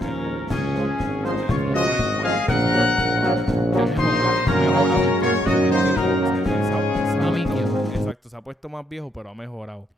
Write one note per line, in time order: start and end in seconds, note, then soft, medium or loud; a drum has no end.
0.01 0.42 D#2 medium
0.01 0.47 F3 medium
0.01 0.47 C#4 medium
0.01 0.47 A#4 medium
0.01 0.47 A#5 medium
0.01 concert bass drum medium
0.01 snare medium
0.26 0.35 G#3 medium
0.26 0.35 D#4 medium
0.50 0.92 C#2 medium
0.50 1.21 C#4 medium
0.50 1.25 G#4 loud
0.50 1.21 G#5 medium
0.50 concert bass drum medium
0.50 snare medium
0.50 crash medium
0.75 0.84 F3 medium
0.75 0.84 G#3 medium
0.75 0.85 G#3 medium
0.75 0.85 C#4 medium
0.75 0.84 F4 medium
0.75 snare soft
1.00 1.42 G#1 medium
1.00 concert bass drum medium
1.00 snare medium
1.24 1.33 F3 medium
1.24 1.33 G#3 medium
1.24 1.34 G#3 medium
1.24 1.34 C#4 medium
1.24 1.50 D#4 loud
1.24 1.34 F4 medium
1.24 1.50 C5 loud
1.24 1.31 C6 medium
1.24 snare medium
1.37 snare medium
1.49 1.91 C#2 loud
1.49 1.73 F4 medium
1.49 1.75 C#5 medium
1.49 1.56 C#6 medium
1.49 concert bass drum loud
1.49 snare medium
1.74 1.84 F3 medium
1.74 1.84 G#3 medium
1.74 1.84 C#4 medium
1.74 1.83 F4 medium
1.74 2.21 F#4 loud
1.74 2.21 D#5 loud
1.74 2.22 D#6 loud
1.74 snare medium
1.86 snare medium
1.99 2.41 G#1 medium
1.99 concert bass drum medium
1.99 snare medium
2.23 2.33 F3 medium
2.23 2.33 G#3 medium
2.23 2.33 C#4 medium
2.23 2.33 F4 medium
2.23 2.47 G#4 loud
2.23 2.47 F5 loud
2.23 2.47 F6 loud
2.36 snare medium
2.48 2.90 A#1 loud
2.48 3.68 A#4 loud
2.48 3.69 F#5 loud
2.48 3.69 F#6 loud
2.48 concert bass drum medium
2.48 snare medium
2.48 crash soft
2.73 2.83 F#3 loud
2.73 2.82 A#3 medium
2.73 2.83 A#3 loud
2.73 2.82 C#4 medium
2.73 2.82 F#4 medium
2.73 snare medium
2.98 3.40 A#1 loud
2.98 concert bass drum medium
2.98 snare medium
3.22 3.33 F#3 loud
3.22 3.31 A#3 loud
3.22 3.33 A#3 medium
3.22 3.32 C#4 medium
3.22 3.31 F#4 medium
3.22 snare medium
3.36 snare medium
3.48 3.89 A#1 loud
3.48 concert bass drum loud
3.48 snare medium
3.72 3.83 F#3 loud
3.72 3.81 A#3 medium
3.72 3.83 A#3 loud
3.72 3.81 C#4 medium
3.72 3.81 F#4 medium
3.72 snare medium
3.85 snare medium
3.97 4.39 A#1 loud
3.97 4.44 D#4 loud
3.97 4.44 C5 loud
3.97 4.49 C6 loud
3.97 concert bass drum medium
3.97 snare medium
4.22 4.31 F#3 loud
4.22 4.31 A#3 loud
4.22 4.31 C#4 medium
4.22 4.31 F#4 medium
4.35 snare medium
4.47 4.91 F#2 loud
4.47 4.93 A#3 loud
4.47 5.17 C#4 medium
4.47 5.43 C#4 loud
4.47 5.43 F#4 loud
4.47 5.22 A#4 loud
4.47 5.23 A#5 loud
4.47 concert bass drum loud
4.47 snare medium
4.47 crash soft
4.72 4.80 F#3 medium
4.72 4.81 A#3 loud
4.72 snare medium
4.96 5.41 F#2 medium
4.96 5.47 G#3 medium
4.96 concert bass drum medium
4.96 snare medium
5.22 5.31 F#3 medium
5.22 5.31 A#3 loud
5.22 5.33 F4 loud
5.22 5.45 C#5 loud
5.22 5.47 C#6 loud
5.22 snare medium
5.34 snare medium
5.45 5.90 F#2 loud
5.45 5.95 F#3 medium
5.45 5.96 D#4 medium
5.45 5.57 F#4 loud
5.45 5.93 F#4 medium
5.45 5.71 D#5 loud
5.45 5.53 D#6 loud
5.45 concert bass drum loud
5.45 snare medium
5.71 5.80 D#3 medium
5.71 5.80 A#3 medium
5.71 5.82 D#4 loud
5.71 5.94 C5 loud
5.71 5.79 C6 loud
5.71 snare medium
5.84 snare medium
5.95 6.40 F#2 medium
5.95 6.43 F#3 medium
5.95 6.42 D#4 medium
5.95 6.43 D#4 medium
5.95 6.43 F#4 medium
5.95 6.46 A#4 loud
5.95 6.43 A#5 medium
5.95 concert bass drum medium
5.95 snare medium
6.21 6.29 D#3 medium
6.21 6.30 A#3 medium
6.34 snare medium
6.45 6.90 G#2 medium
6.45 7.45 F3 medium
6.45 7.45 G#3 medium
6.45 7.90 C#4 loud
6.45 7.41 C#4 medium
6.45 7.91 G#4 loud
6.45 7.91 G#5 medium
6.45 concert bass drum loud
6.45 snare medium
6.45 crash soft
6.71 6.80 F3 medium
6.71 6.80 C#4 medium
6.71 snare medium
6.95 7.32 G#2 medium
6.95 concert bass drum medium
6.95 snare medium
7.20 7.29 F3 medium
7.20 7.29 C#4 medium
7.20 snare medium
7.32 snare medium
7.45 7.89 G#2 medium
7.45 8.12 D#3 medium
7.45 8.12 G#3 medium
7.45 8.12 C4 medium
7.45 concert bass drum medium
7.45 snare medium
7.70 7.78 D#3 medium
7.70 7.78 C4 medium
7.95 8.12 G#2 medium
7.95 concert bass drum medium
7.95 snare medium